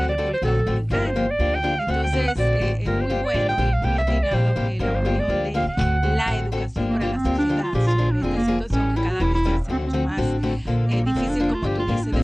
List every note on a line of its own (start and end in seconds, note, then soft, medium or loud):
0.00 0.31 D2 medium
0.00 0.11 D3 medium
0.00 0.11 A3 medium
0.00 0.11 C4 medium
0.00 0.11 F#4 medium
0.00 0.11 A4 medium
0.09 0.30 D5 medium
0.18 0.27 D3 medium
0.18 0.27 A3 medium
0.18 0.27 C4 medium
0.18 0.28 F#4 medium
0.18 0.28 A4 medium
0.33 0.42 C5 medium
0.42 0.62 A#1 medium
0.42 0.59 D3 medium
0.42 0.60 A3 medium
0.42 0.60 C4 medium
0.42 0.60 F#4 medium
0.42 0.60 A4 medium
0.42 0.78 A4 medium
0.66 0.87 A1 medium
0.66 0.76 D3 medium
0.66 0.76 A3 medium
0.66 0.76 C4 medium
0.66 0.76 F#4 medium
0.66 0.76 A4 medium
0.90 1.29 G1 medium
0.90 1.08 D3 medium
0.90 1.08 F3 medium
0.90 1.08 A#3 medium
0.90 1.09 D4 medium
0.90 1.09 G4 medium
0.90 1.08 A#4 medium
1.07 1.32 C5 medium
1.16 1.25 D3 medium
1.16 1.25 F3 medium
1.16 1.25 A#3 medium
1.16 1.25 D4 medium
1.16 1.25 G4 medium
1.31 1.56 D5 loud
1.39 1.78 D2 medium
1.39 1.57 D3 medium
1.39 1.57 F3 medium
1.39 1.57 A#3 medium
1.39 1.57 D4 medium
1.39 1.57 G4 medium
1.55 1.81 G5 loud
1.63 1.73 D3 medium
1.63 1.73 F3 medium
1.63 1.73 A#3 medium
1.63 1.73 D4 medium
1.63 1.74 G4 medium
1.79 1.92 F5 medium
1.87 2.26 D2 medium
1.87 2.06 D3 medium
1.87 2.06 A3 medium
1.87 2.06 C4 medium
1.87 2.06 F#4 medium
1.87 2.06 A4 medium
1.87 2.02 F#5 medium
2.04 2.25 G5 medium
2.12 2.22 D3 medium
2.12 2.22 A3 medium
2.12 2.22 C4 medium
2.12 2.23 F#4 medium
2.12 2.23 A4 medium
2.28 2.32 F#5 medium
2.35 2.57 A#1 medium
2.35 2.54 D3 medium
2.35 2.54 A3 medium
2.35 2.55 C4 medium
2.35 2.55 F#4 medium
2.35 2.55 A4 medium
2.40 2.73 D5 medium
2.61 2.81 A1 medium
2.61 2.71 D3 medium
2.61 2.71 A3 medium
2.61 2.71 C4 medium
2.61 2.71 F#4 medium
2.61 2.71 A4 medium
2.85 3.24 G1 medium
2.85 3.03 D3 medium
2.85 3.03 F3 medium
2.85 3.03 A#3 medium
2.85 3.03 D4 medium
2.85 3.04 G4 medium
2.85 3.03 A#4 medium
3.01 3.27 C5 medium
3.10 3.19 D3 medium
3.10 3.20 F3 medium
3.10 3.20 A#3 medium
3.10 3.20 D4 medium
3.10 3.20 G4 medium
3.25 3.48 D5 medium
3.34 3.54 A1 medium
3.34 3.52 D3 medium
3.34 3.52 F3 medium
3.34 3.52 A#3 medium
3.34 3.52 D4 medium
3.34 3.52 G4 medium
3.49 3.75 G5 loud
3.58 3.79 A#1 medium
3.58 3.68 D3 medium
3.58 3.68 F3 medium
3.58 3.68 A#3 medium
3.58 3.68 D4 medium
3.58 3.69 G4 medium
3.73 3.86 F5 medium
3.82 4.21 C2 medium
3.82 4.01 C3 medium
3.82 4.01 G3 medium
3.82 4.01 A#3 medium
3.82 4.01 E4 medium
3.82 4.01 G4 medium
3.82 3.97 G5 medium
3.98 4.24 E5 medium
4.07 4.17 C3 medium
4.07 4.17 G3 medium
4.07 4.17 A#3 medium
4.07 4.17 E4 medium
4.07 4.17 G4 medium
4.23 4.36 D5 medium
4.31 4.52 A#1 medium
4.31 4.49 C3 medium
4.31 4.49 G3 medium
4.31 4.49 A#3 medium
4.31 4.49 E4 medium
4.31 4.50 G4 medium
4.31 4.71 C5 medium
4.55 4.76 A1 medium
4.55 4.66 C3 medium
4.55 4.66 G3 medium
4.55 4.66 A#3 medium
4.55 4.66 E4 medium
4.55 4.66 G4 medium
4.79 5.19 G1 loud
4.79 4.98 D3 medium
4.79 4.98 F3 medium
4.79 4.98 A#3 medium
4.79 4.98 D4 medium
4.79 4.98 G4 medium
4.79 4.97 A#4 medium
4.95 5.21 C5 medium
5.05 5.15 D3 medium
5.05 5.15 F3 medium
5.05 5.15 A#3 medium
5.05 5.15 D4 medium
5.05 5.15 G4 medium
5.20 5.43 D5 medium
5.28 5.67 D2 medium
5.28 5.47 D3 medium
5.28 5.47 F3 medium
5.28 5.47 A#3 medium
5.28 5.47 D4 medium
5.28 5.47 G4 medium
5.54 5.64 D3 medium
5.54 5.64 F3 medium
5.54 5.64 A#3 medium
5.54 5.64 D4 medium
5.54 5.64 G4 medium
5.54 5.67 F5 medium
5.69 6.48 F#5 medium
5.77 6.17 D2 medium
5.77 5.95 D3 medium
5.77 5.96 A3 medium
5.77 5.96 C4 medium
5.77 5.96 F#4 medium
5.77 5.96 A4 medium
6.03 6.12 D3 medium
6.03 6.13 A3 medium
6.03 6.13 C4 medium
6.03 6.13 F#4 medium
6.03 6.13 A4 medium
6.26 6.65 A1 medium
6.26 6.45 D3 medium
6.26 6.45 A3 medium
6.26 6.45 C4 medium
6.26 6.45 F#4 medium
6.26 6.45 A4 medium
6.52 6.61 D3 medium
6.52 6.61 A3 medium
6.52 6.62 C4 medium
6.52 6.62 F#4 medium
6.52 6.62 A4 medium
6.76 7.15 G1 medium
6.76 6.93 D3 medium
6.76 6.94 F3 medium
6.76 6.94 A#3 medium
6.76 6.94 D4 medium
6.76 6.94 G4 medium
6.90 7.17 A#3 medium
7.01 7.10 D3 medium
7.01 7.11 F3 medium
7.01 7.10 A#3 medium
7.01 7.11 D4 medium
7.01 7.11 G4 medium
7.15 7.38 C4 medium
7.24 7.63 D2 medium
7.24 7.42 D3 medium
7.24 7.42 F3 medium
7.24 7.42 A#3 medium
7.24 7.43 D4 medium
7.24 7.43 G4 medium
7.39 7.61 D4 loud
7.49 7.59 D3 medium
7.49 7.59 F3 medium
7.49 7.59 A#3 medium
7.49 7.59 D4 medium
7.49 7.59 G4 medium
7.63 7.73 F4 medium
7.73 8.12 A#1 medium
7.73 7.91 D3 medium
7.73 7.92 F3 medium
7.73 7.92 A#3 medium
7.73 7.92 D4 medium
7.73 7.86 G4 medium
7.73 7.92 G#4 medium
7.87 8.13 F4 medium
7.98 8.08 D3 medium
7.98 8.08 F3 medium
7.98 8.08 A#3 medium
7.98 8.08 D4 medium
7.98 8.08 G#4 medium
8.12 8.24 D4 medium
8.21 8.61 F1 medium
8.21 8.40 D3 medium
8.21 8.41 F3 medium
8.21 8.41 A#3 medium
8.21 8.36 C4 medium
8.21 8.41 D4 medium
8.21 8.41 G#4 medium
8.36 8.59 A#3 medium
8.47 8.57 D3 medium
8.47 8.57 F3 medium
8.47 8.57 A#3 medium
8.47 8.57 D4 loud
8.47 8.57 G#4 medium
8.70 9.09 A1 medium
8.70 8.89 E3 medium
8.70 8.89 G3 medium
8.70 8.98 C#4 loud
8.70 8.89 C#4 medium
8.70 8.90 E4 medium
8.70 8.90 A4 medium
8.96 9.06 E3 medium
8.96 9.06 G3 medium
8.96 9.06 C#4 medium
8.96 9.09 E4 medium
8.96 9.06 E4 medium
8.96 9.06 A4 medium
9.10 9.20 F#4 medium
9.20 9.59 E1 medium
9.20 9.38 E3 medium
9.20 9.38 G3 medium
9.20 9.38 C#4 medium
9.20 9.38 E4 medium
9.20 9.33 E4 loud
9.20 9.38 A4 medium
9.35 9.57 E4 medium
9.45 9.54 E3 medium
9.45 9.55 G3 medium
9.45 9.55 C#4 medium
9.45 9.55 E4 medium
9.45 9.55 A4 medium
9.68 10.08 D2 medium
9.68 9.87 D3 medium
9.68 9.87 A3 medium
9.68 9.87 C4 medium
9.68 9.77 C4 medium
9.68 9.87 F#4 medium
9.68 9.87 A4 medium
9.85 10.11 C4 medium
9.93 10.03 D3 medium
9.93 10.03 A3 medium
9.93 10.03 C4 medium
9.93 10.03 F#4 medium
9.93 10.03 A4 medium
10.09 10.56 D4 medium
10.17 10.56 A1 medium
10.17 10.35 D3 medium
10.17 10.35 A3 medium
10.17 10.35 C4 medium
10.17 10.35 F#4 medium
10.17 10.36 A4 medium
10.43 10.52 D3 medium
10.43 10.52 A3 medium
10.43 10.52 C4 medium
10.43 10.52 F#4 medium
10.43 10.53 A4 medium
10.65 11.05 A#1 medium
10.65 10.84 D3 medium
10.65 10.84 F3 medium
10.65 10.85 A#3 medium
10.65 10.85 D4 medium
10.65 10.85 A4 medium
10.82 11.04 A#3 medium
10.91 11.01 D3 medium
10.91 11.01 F3 medium
10.91 11.01 A#3 medium
10.91 11.01 D4 medium
10.91 11.01 A4 medium
11.06 11.31 C4 medium
11.15 11.54 F1 medium
11.15 11.33 D3 medium
11.15 11.33 F3 medium
11.15 11.33 A#3 medium
11.15 11.33 D4 medium
11.15 11.33 A4 medium
11.29 11.56 D4 medium
11.40 11.49 D3 medium
11.40 11.49 F3 medium
11.40 11.50 A#3 medium
11.40 11.50 D4 medium
11.40 11.50 A4 medium
11.54 11.67 F4 medium
11.62 11.82 G1 medium
11.62 11.81 D3 medium
11.62 11.81 F3 medium
11.62 11.82 A#3 medium
11.62 11.82 D4 medium
11.62 11.82 G4 medium
11.62 11.78 G4 medium
11.79 12.05 F4 medium
11.88 12.09 A1 medium
11.88 11.98 D3 medium
11.88 11.98 F3 medium
11.88 11.98 A#3 medium
11.88 11.98 D4 medium
11.88 11.99 G4 medium
12.03 12.14 D4 medium
12.12 12.22 A#1 medium
12.12 12.22 D3 medium
12.12 12.22 F3 medium
12.12 12.22 A#3 medium
12.12 12.22 C4 medium
12.12 12.22 D4 medium
12.12 12.22 G4 medium